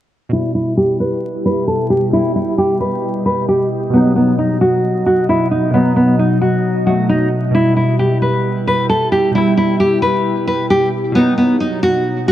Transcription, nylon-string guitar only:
0.33 E4
0.55 E4
0.77 G4
1.00 B4
1.45 B4
1.68 A4
1.90 G4
2.13 E4
2.36 E4
2.58 G4
2.80 B4
3.26 B4
3.48 G4
3.93 B3
4.16 B3
4.39 D#4
4.61 F#4
5.06 F#4
5.29 E4
5.51 D#4
5.74 B3
5.96 B3
6.19 D#4
6.41 F#4
6.87 F#4
7.09 D#4
7.55 E4
7.77 E4
7.99 G4
8.22 B4
8.67 B4
8.89 A4
9.12 G4
9.35 E4
9.57 E4
9.80 G4
10.02 B4
10.47 B4
10.70 G4
11.15 B3
11.38 B3
11.60 D#4
11.83 F#4
12.28 F#4

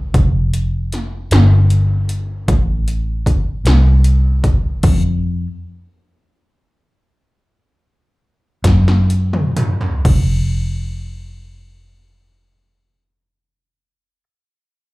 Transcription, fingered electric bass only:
Already playing: C2
0.14 F1
1.32 G1
2.48 A1
3.65 C2
4.83 F2
8.64 F#2
10.05 F1

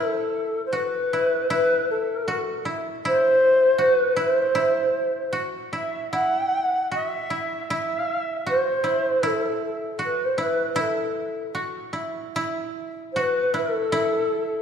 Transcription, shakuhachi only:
Already playing: A4
0.66 C5
0.72 B4
1.50 B4
1.90 A4
3.06 C5
3.81 B4
4.18 C5
5.73 E5
6.11 F#5
6.94 E5
7.72 E5
8.48 C5
9.25 A4
9.65 A4
10.03 B4
10.24 C5
10.41 B4
10.72 B4
10.79 A4
13.12 C5
13.18 B4
13.58 A4

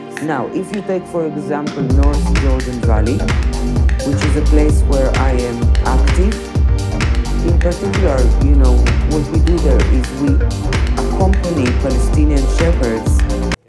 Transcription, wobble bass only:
2.13 A#1
2.96 G2
3.19 F1
3.30 G1
3.53 G1
5.29 G1
5.85 A#1
6.68 G2
6.92 F1
7.02 G1
7.25 G1
8.88 F1
9.58 A#1
10.40 G2
10.64 F1
10.74 G1
10.97 G1
12.73 G1
13.30 A#1

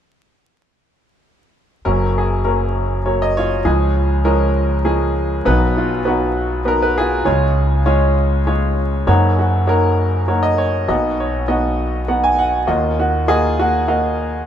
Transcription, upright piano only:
1.85 F#1 F#2 F#3 A#3 C#4 A#4
2.18 G#4
2.44 F#3 A#3 C#4 A#4
3.06 F#3 A#3 C#4 C#5
3.22 D#5
3.37 F4 C#5
3.65 C#2 C#3 F3 G#3 C#4 G#4
4.25 F3 G#3 C#4 A#4
4.85 F3 G#3 C#4 G#4
5.45 B1 B2 F#3 B3 D#4 B4
5.77 F4
6.05 F#3 B3 D#4 F#4 B4
6.65 F#3 B3 D#4 A#4 B4
6.82 B4
6.98 F4 G#4
7.25 C#2 C#3 G#3 C#4 F4 C#5
7.86 G#3 C#4 F4 C#5
8.47 G#3 C#4 F4 C#5
9.07 F#1 F#2 A#3 D#4 F#4 C#5
9.39 F#4
9.67 A#3 D#4 F#4 A#4 C#5
10.28 A#3 D#4 F#4 C#5
10.43 D#5
10.58 C#5
10.88 B1 B2 B3 D#4 F#4 D#5
11.20 C#5
11.48 B3 D#4 F#4 D#5
12.08 B3 D#4 F#4 F#5
12.24 G#5
12.39 F#5
12.67 D#2 D#3 A#3 F4 F#4 D#5
12.99 F#4
13.28 A#3 F4 F#4 G#4 D#5
13.60 A#3 F#4
13.88 A#3 F#4 D#5 F5

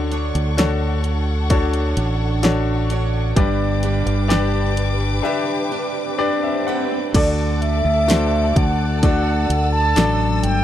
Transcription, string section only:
Already playing: D4 A4 F#5 C#6
3.37 G4 B4 D6
7.14 A4 D5 A5 D6
9.02 E6

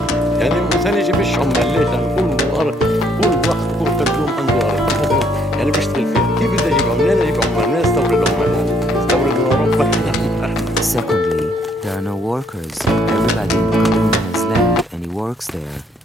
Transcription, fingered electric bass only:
0.09 A#1
1.14 A#1
1.67 A#1
1.77 A#1
2.82 A1
3.34 A1
3.44 A1
4.49 G1
5.01 G1
5.12 G1
6.17 A#1
6.69 A#1
6.80 A#1
7.84 A#1
8.36 A#1
8.47 A#1
9.52 A1
10.04 A1
10.15 A1
12.88 A1
13.20 A1
13.40 A1
14.55 A#1

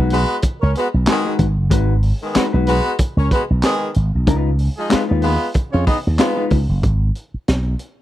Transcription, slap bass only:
0.00 B1
0.63 C#2
0.94 B1
1.39 G#1
1.58 F#1
1.71 G#1
2.36 muted slap bass stroke
2.54 B1
3.17 C#2
3.50 B1
3.96 G#1
4.15 B1
4.28 C#2
4.93 muted slap bass stroke
5.11 D#2
5.74 F2
6.07 D#2
6.51 C#2
6.69 F#1
6.84 G#1
7.34 muted slap bass stroke
7.48 B1

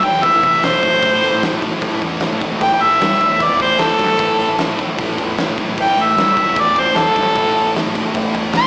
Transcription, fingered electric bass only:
0.13 E2
0.33 E2
0.44 C3
0.64 B2
0.83 A2
1.03 A2
1.34 A2
1.53 A2
1.82 A2
2.02 E2
2.32 A2
2.51 A2
2.81 A2
3.01 G3
3.31 E2
3.51 E2
3.81 E2
4.00 G2
4.19 A2
4.48 A2
4.67 A2
4.99 A2
5.18 E2
5.49 A2
5.69 A2
5.97 A2
6.16 G3
6.47 E2
6.66 E2
6.95 E2
7.17 G2
7.36 A2
7.66 A2
7.86 A2
8.15 A2
8.35 E2

